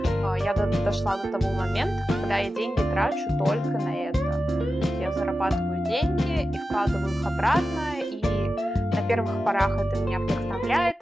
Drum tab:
HH |x-xxxxx-xxx-x-xx|x-xxxxx-xxx-x-x-|x-xxxxx-xxx-x-ox|x-xxxxx-xxx-x-x-|
SD |--o-o-------o---|----o-------o---|----o--o----o---|----o--o----o---|
BD |o--o----o-------|o--o----o-------|o--o-o--o-------|o--o----o-------|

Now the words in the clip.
э, я до, дошла до того момента, когда я деньги трачу только на это. То есть я зарабатываю деньги и вкладываю их обратно, и на первых порах это меня вдохновляет,